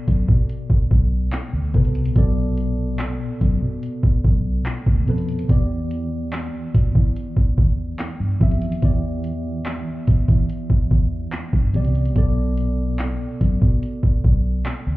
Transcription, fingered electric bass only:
0.08 F#2
0.28 B2
0.91 B1
1.53 D2
1.74 C2
2.16 B1
3.41 F#2
3.62 B2
4.24 B1
4.86 D2
5.08 F2
5.49 E2
6.74 B2
6.95 E3
7.58 E2
8.20 G2
8.41 F2
8.83 E2
10.08 B2
10.28 E3
10.91 E2
11.53 G2
11.74 C2
12.16 B1
13.41 F#2
13.62 B2
14.24 B1
14.87 D2

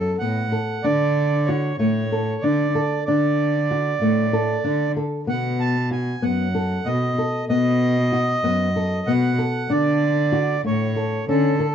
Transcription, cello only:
Already playing: F#2
0.21 A2
0.85 D3
1.81 A2
2.44 D3
3.08 D3
4.03 A2
4.66 D3
5.28 B2
6.24 F#2
6.87 B2
7.50 B2
8.44 F#2
9.08 B2
9.71 D3
10.67 A2
11.29 D3

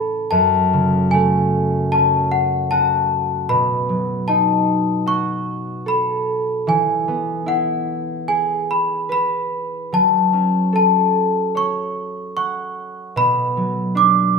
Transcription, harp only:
Already playing: A2 E3 C#4 E4 A4
0.32 F#2
0.73 C#3
1.13 A3
1.93 C#4
2.72 F#4
3.49 B2
3.89 F#3
4.28 D#4
5.06 F#4
5.86 A4
6.67 E3
7.08 B3
7.46 E4
8.28 G#4
9.09 B4
9.92 F#3
10.33 C#4
10.73 A4
11.55 C#5
12.37 F#5
13.16 B2
13.57 F#3
13.95 D4

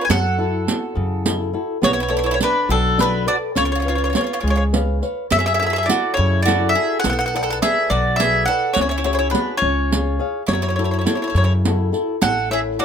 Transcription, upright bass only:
0.10 F#2
0.97 F#2
1.83 B1
2.69 B1
3.56 C#2
4.43 C#2
5.32 F#2
6.19 F#2
7.05 B1
7.90 B1
8.77 C#2
9.62 C#2
10.48 F#2
11.35 F#2
12.22 A1

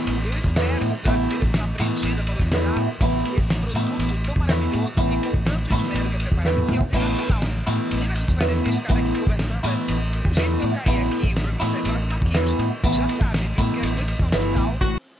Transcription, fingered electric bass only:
0.07 A1
0.44 E2
0.81 A2
1.05 A1
1.42 A1
1.80 A2
2.03 A1
2.39 E2
2.76 A2
3.01 A1
3.38 A1
3.74 A2
3.99 A1
4.36 E2
4.74 A2
4.97 A1
5.33 A1
5.70 A2
5.94 A1
6.32 E2
6.69 A2
6.93 A1
7.30 A1
7.68 A2
7.92 A1
8.29 E2
8.66 A2
8.90 A1
9.27 A1
9.64 A2
9.89 A1
10.25 E2
10.63 A2
10.86 A1
11.23 A1
11.62 A2
11.85 A1
12.21 E2
12.59 A2
12.84 A1
13.21 A1
13.59 A2
13.82 A1
14.19 E2
14.32 G1
14.56 A1
14.81 A1

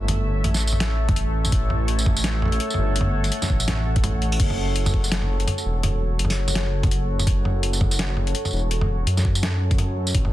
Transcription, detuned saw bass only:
Already playing: G1
0.44 A1
1.52 A1
2.78 G1
3.50 A1
3.85 A1
4.40 F#1
5.65 E1
6.19 F#1
7.27 F#1
8.53 E1
9.07 F#2
9.60 F#2
10.14 A1

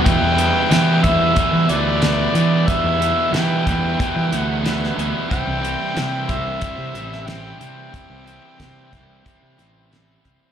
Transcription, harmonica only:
0.05 G5
1.03 E5
1.70 D5
2.67 E5
3.33 G5
4.36 F#5
5.32 G5
6.30 E5
7.27 G5
7.60 G5

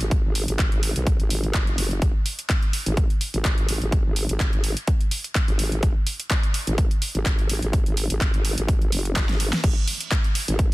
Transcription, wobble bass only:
0.01 G#1
0.24 G#1
0.48 G#1
0.72 G#1
0.96 B1
1.20 G#1
1.54 F#1
2.02 G#1
2.86 G#1
3.34 G#1
3.69 G#1
3.82 G#1
4.05 G#1
4.29 G#1
4.53 G#1
5.48 G#1
5.83 G#1
6.67 G#1
7.15 G#1
7.49 G#1
7.63 G#1
7.86 G#1
8.10 G#1
8.34 G#1
8.58 G#1
8.92 F#1
9.29 G#1
9.64 G#1
10.48 G#1

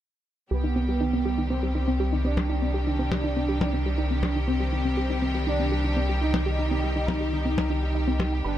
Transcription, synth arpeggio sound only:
0.51 G4
0.64 D#4
0.76 C4
0.89 G4
1.01 D#4
1.13 C4
1.25 G4
1.38 D#4
1.50 C4
1.63 G4
1.75 D#4
1.88 C4
2.00 G4
2.12 D#4
2.25 C4
2.37 G4
2.49 D#4
2.62 C4
2.74 G4
2.87 D#4
2.99 C4
3.12 G4
3.24 D#4
3.36 C4
3.49 G4
3.61 D#4
3.73 C4
3.86 G4
3.98 D#4
4.11 C4
4.23 G4
4.36 D#4
4.48 C4
4.60 G4
4.73 D#4
4.85 C4
4.97 G4
5.10 D#4
5.22 C4
5.35 G4
5.47 D#4
5.60 C4
5.72 G4
5.84 D#4
5.96 C4
6.09 G4
6.21 D#4
6.34 C4
6.46 G4
6.59 D#4
6.71 C4
6.84 G4
6.96 D#4
7.08 C4
7.21 G4
7.33 D#4
7.45 C4
7.58 G4
7.70 D#4
7.83 G5
7.95 D#5
8.07 C4
8.20 G4
8.32 G5
8.44 B5

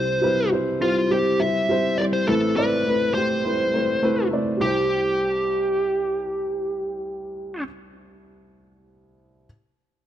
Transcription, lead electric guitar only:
Already playing: C5
0.82 F4
1.11 G4
1.40 E5
1.98 D5
2.13 C5
2.27 A4
2.56 B4
3.14 C5
4.61 G4

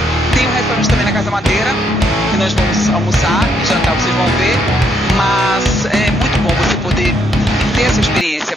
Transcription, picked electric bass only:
Already playing: D#1
0.33 C#1
0.76 C#1
0.89 E1
1.04 C#1
1.46 C#1
1.89 C#1
2.02 A1
2.30 C#1
2.58 G#1
2.72 C#1
2.86 C#1
3.14 D#1
3.28 C#1
3.41 F#1
3.56 C#1
3.70 A1
3.84 G#1
3.98 B1
4.25 E1
4.53 C#1
4.67 B1
4.82 C#1
5.10 B1
5.66 C#1
5.80 muted picked electric bass stroke
5.93 C#1
6.07 C#1
6.21 C#1
6.34 C#1
6.49 D#1
6.63 C#1
6.91 C#1
7.05 C#1
7.33 C#1
7.47 C#1
7.60 C#1
7.75 B1
7.89 C#1
8.02 G#1
8.16 C#1

